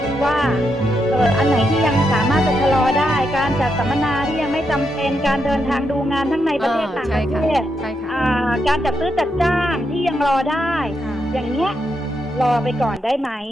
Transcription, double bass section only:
X:1
M:3/4
L:1/8
Q:1/4=154
K:D
V:1 name="Double bass section" clef=bass
C,,2 B,,,2 A,,,2 | G,,,2 A,,,2 G,,,2 | F,,,2 G,,,2 A,,,2 | G,,,2 A,,,2 A,,,2 |
D,,2 E,,2 C,,2 | D,,2 z4 | D,,2 z4 | D,,2 z4 |
D,,2 z4 | D,,6- | D,,6 |]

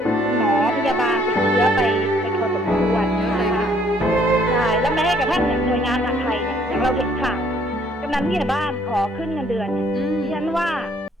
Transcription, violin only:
X:1
M:6/8
L:1/16
Q:3/8=44
K:G
V:1 name="Violin"
A12 | ^G6 A6 | B6 A6 | B6 B3 c d2 |]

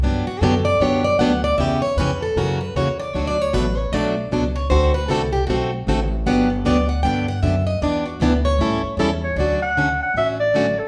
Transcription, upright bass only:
X:1
M:4/4
L:1/8
Q:"Swing" 1/4=154
K:D
V:1 name="Upright bass" clef=bass
G,, z F,,2 F,,2 D,,2 | E,,2 =F,,2 ^F,,2 E,,2 | D,,2 A,,,2 B,,,2 C,,2 | D,,2 =C,,2 B,,,2 A,,,2 |
G,,,2 D,,2 G,,2 F,,2 | E,,2 D,,2 A,, z E,,2 | D,,4 A,,,4 |]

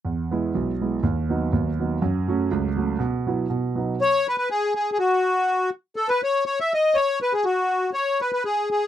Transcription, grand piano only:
X:1
M:2/4
L:1/8
Q:"Swing" 1/4=122
K:E
V:1 name="Grand piano" clef=bass
E,, [G,B,E] B,,, [G,B,E] | D,, [F,B,D] D,, [F,B,D] | F,, [F,A,C] C,, [F,A,C] | B,, [F,B,E] B,, [F,B,D] |
z4 | z4 | z4 | z4 |
z4 |]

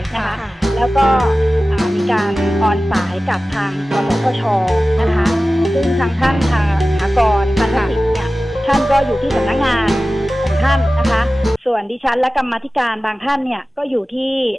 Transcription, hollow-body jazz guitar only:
X:1
M:4/4
L:1/8
Q:"Swing" 1/4=104
K:Dm
V:1 name="Hollow-body jazz guitar"
z3 [G,B,FA] z4 | [E,G,D^F] z4 [A,^CGB]3 | z4 z [D,F,CE]3 | z2 [B,EA]3 z3 |
[F,A,EG]2 [F,A,EG] z4 z |]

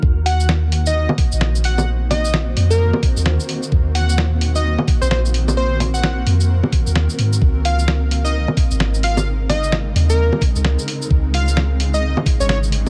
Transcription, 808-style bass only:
X:1
M:4/4
L:1/16
Q:"Swing 16ths" 1/4=130
K:Ebdor
V:1 name="808-style bass" clef=bass
E,,8- E,, z2 B,,,4- B,,,- | B,,,6 F,,3 z2 E,,2 z3 | E,,8- E,, z2 B,,,4- B,,,- | B,,,6 F,,3 z2 E,,2 z A,,2 |
D,,8- D,, z2 A,,,4- A,,,- | A,,,6 E,,3 z2 D,,2 z3 | D,,8- D,, z2 A,,,4- A,,, |]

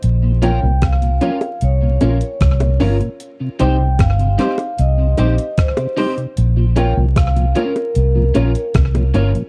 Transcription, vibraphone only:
X:1
M:4/4
L:1/16
Q:1/4=76
K:Bbdor
V:1 name="Vibraphone"
z2 g2 f4 d6 z2 | z2 g2 f4 e4 c3 z | z2 g2 f2 B6 z4 |]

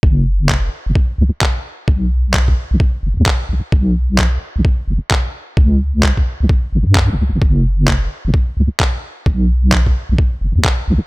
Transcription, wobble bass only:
X:1
M:4/4
L:1/16
Q:"Swing 16ths" 1/4=130
K:C#m
V:1 name="Wobble bass" clef=bass
F,,,6 z F,,, z2 C,, z4 z | B,,,6 z B,,, z2 F,,, D,, z2 B,,, z | B,,,6 z B,,, z2 F,,, z4 z | C,,6 z C,, z2 G,,, F,,2 G,,, C,, G,,, |
F,,,6 z F,,, z2 C,, z4 z | B,,,6 z B,,, z2 F,,, D,, z2 B,,, z |]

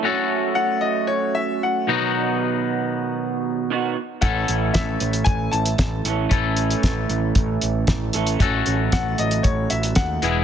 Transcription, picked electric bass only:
X:1
M:4/4
L:1/8
Q:1/4=115
K:F#dor
V:1 name="Picked electric bass" clef=bass
z8 | z8 | A,,, A,,, A,,, A,,, A,,, A,,, A,,, A,,, | A,,,2 A,,, A,,, A,,, A,,, A,,, A,,, |
A,,, A,,, A,,, A,,, A,,, A,,, D,, E,,, |]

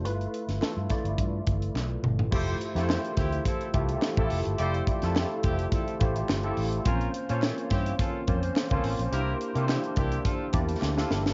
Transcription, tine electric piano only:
X:1
M:4/4
L:1/16
Q:"Swing 16ths" 1/4=106
K:F
V:1 name="Tine electric piano"
[A,EF=B]3 z [A,EFA] z [A,EFd]6 z4 | [A,EFGc]2 z [A,EFGBc]4- [A,EFGBc] z2 [A,EFGA]2 z [A,EFGA]2 z | [A,EFGd]2 z [A,EFGA]4- [A,EFGA] z2 [A,EFGc]2 z [A,EFGA]2 z | [B,C_DFc]2 z [B,DFc_d]4- [B,DFcd] z2 [B,CDFc]2 z [B,CDFc]2 z |
[B,DEGc]2 z [B,DEGBc]4- [B,DEGBc] z2 [B,DEGd]2 z [B,DEGA]2 z |]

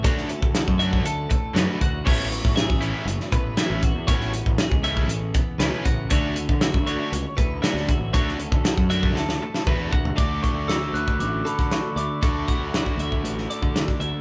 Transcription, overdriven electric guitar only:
X:1
M:4/4
L:1/8
Q:1/4=118
K:Dlyd
V:1 name="Overdriven electric guitar"
[D,A,DF] z2 [D,A,DF] z2 [D,A,DF] z | [E,A,CE] z2 [E,A,CE] z2 [E,A,CE] z | [E,A,CE] z2 [E,A,CE] z2 [E,A,CE] z | [D,A,DF] z2 [D,A,DF] z2 [D,A,DF] z |
[D,A,DF] z2 [D,A,DF] z2 [D,A,DF] z | [D,A,DF]8 | [D,A,DF]8 |]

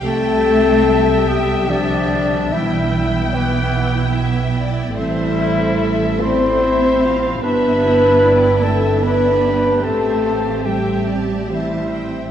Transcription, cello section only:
X:1
M:3/4
L:1/8
Q:1/4=74
K:Am
V:1 name="Cello section" clef=bass
A,3 G, D,2 | E,2 B,,3 z | E,3 C3 | B,3 A, B,2 |
A,2 G,2 E,2 |]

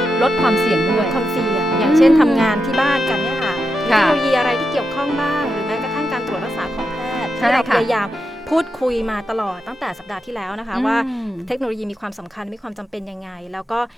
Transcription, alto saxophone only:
X:1
M:4/4
L:1/8
Q:1/4=89
K:Am
V:1 name="Alto saxophone"
A3 A4 z | c2 c d3 c B | A3 c c3 z | F F G G c3 B |
A2 A A4 z |]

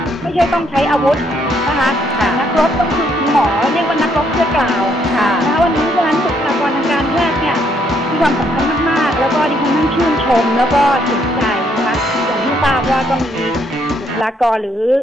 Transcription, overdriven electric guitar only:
X:1
M:4/4
L:1/8
Q:1/4=169
K:Em
V:1 name="Overdriven electric guitar" clef=bass
E,, E,, A,, z D,2 E,, C, | [E,G,B,E]8 | [D,A,DF]3 [A,,E,A,CE]4- [A,,E,A,CE] | [E,,B,,E,G,B,E]8 |
[D,A,DF]3 [A,,E,A,CE]4- [A,,E,A,CE] | [E,,B,,E,G,B,E]8 | [D,A,DF]3 [A,,E,A,CE]4- [A,,E,A,CE] | [E,,B,,E,G,B,E]8 |
[D,A,DF]3 [A,,E,A,CE]3 [D,A,DF]2 | E,,2 z E, E,, D, E,, E,, |]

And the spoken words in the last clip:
ไม่ใช่ต้องใช้อาวุธนะคะค่ะแต่นักรบต้องคือคุณหมอเรียกว่านักรบเสื้อกล่าวค่ะนะคะวันนี้ฉะนั้นบุคลากรทางการแพทย์เนี่ยมีความสำคัญมากๆ แล้วก็ดิฉันทั้งชื่นชม แล้วก็เห็นใจนะคะอย่างที่ทราบว่าก็มีบุคลากรหรือ